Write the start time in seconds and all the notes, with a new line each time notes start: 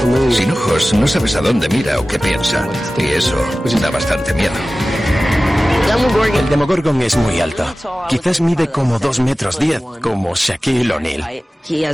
Already playing: G2 B2 D3 G3 A3 B3 C#4 D4 G4 A4 B4 C#5
0.05 shaker
0.15 A2 F#3 B3 F#4 B4, kick, closed hi-hat, shaker
0.31 shaker
0.43 closed hi-hat, shaker
0.57 shaker
0.67 A3 A4, snare, closed hi-hat, shaker
0.83 shaker
0.93 D3 F#3 A3, kick, closed hi-hat, shaker
1.07 shaker
1.19 kick, closed hi-hat, shaker
1.33 shaker
1.44 closed hi-hat, shaker
1.60 shaker
1.70 snare, closed hi-hat, shaker
1.85 shaker
1.97 kick, closed hi-hat, shaker
2.11 shaker
2.21 A#2 F3 A#3 D4 F4 A#4, kick, closed hi-hat, shaker
2.37 shaker
2.46 A#3 A#4, closed hi-hat, shaker
2.62 shaker
2.74 snare, closed hi-hat, shaker
2.89 shaker
3.00 closed hi-hat, shaker
3.14 shaker
3.24 C4 C5, kick, closed hi-hat, shaker
3.40 shaker
3.50 A#2 F3 D4, closed hi-hat, shaker
3.66 shaker
3.77 snare, closed hi-hat, shaker
3.92 shaker
4.01 A2 E3 C#4 E4 C#5, kick, closed hi-hat, shaker
4.17 shaker
4.28 kick, closed hi-hat, shaker
4.43 shaker
4.55 closed hi-hat, shaker
4.68 shaker
4.80 A2 E3 C#4, snare, closed hi-hat, shaker
4.95 shaker
5.06 kick, closed hi-hat, shaker
5.20 shaker
5.32 kick, snare, closed hi-hat, shaker
5.46 snare, shaker
5.57 snare, closed hi-hat, shaker
5.72 snare, shaker
5.83 A2 E3 C#4, closed hi-hat, shaker
5.98 snare, shaker
6.09 snare, closed hi-hat, shaker
6.24 snare, shaker
6.35 D2 A2 F#3 D4 F#4 A4 D5, kick, snare, shaker
7.12 D2 D4 F#4 A4 D5, kick, crash, shaker